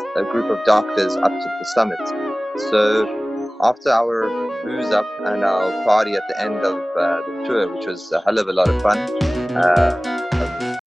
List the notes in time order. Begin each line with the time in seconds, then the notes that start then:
0.04 C#5
0.18 C#4 D#4 F#4 B4
0.32 D#5
0.74 C#4 D#4 F#4 B4
0.88 D#5
1.16 F5
1.71 F#5
1.99 C#4 D#4 F4 G#4 D#5
2.27 C#5
2.54 C#4 D#4 F4 G#4 C#5
2.82 C#4 D#4 F4 G#4
4.21 B3 D#4 G#4 A#4 B4
4.49 C#5
4.63 B3 D#4 G#4 A#4
4.77 D#5
5.19 B3 D#4 G#4 A#4
5.32 D#5
5.60 F5
6.15 F#5
6.43 C#4 E4 A4 C#5 D#5
6.71 C#5
6.99 C#4 E4 A4 C#5 D#5
7.27 C#4 E4 A4 C#5
8.65 B2 D#4 F#4 B4 C#5, kick, closed hi-hat
8.79 closed hi-hat
8.93 B3 C#5, closed hi-hat
9.07 D#4 F#4 B4 C#5, closed hi-hat
9.21 D#5, kick, snare, closed hi-hat
9.35 B2, closed hi-hat
9.49 B2, closed hi-hat
9.63 D#4 F#4 B4 C#5, closed hi-hat
9.76 B2 D#5, kick, closed hi-hat
9.90 closed hi-hat
10.04 B3 F5, closed hi-hat
10.18 closed hi-hat
10.32 B2, kick, snare, clap, closed hi-hat
10.46 closed hi-hat
10.60 B2 F#5, open hi-hat
10.74 closed hi-hat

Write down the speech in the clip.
a group of doctors up to the summit. So after our booze up and our party at the end of uh, the tour, which was a hell of a lot of fun, Mhm. uh, um,